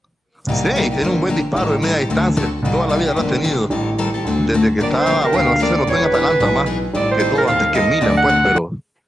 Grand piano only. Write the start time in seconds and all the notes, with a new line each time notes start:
0.47 C2
1.01 G1
1.55 A1
2.09 D2
2.62 C2
3.16 G1
3.70 A1
4.24 D2
4.78 G1
5.32 D2
5.86 E1
6.40 B1
6.94 A1
7.47 D#2
8.01 D2
8.55 A1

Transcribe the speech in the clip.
Sí, y tiene un buen disparo de media distancia, toda la vida lo ha tenido, desde que estaba, bueno, eso se notó en Atalanta más que todo antes que en Milan, pues, pero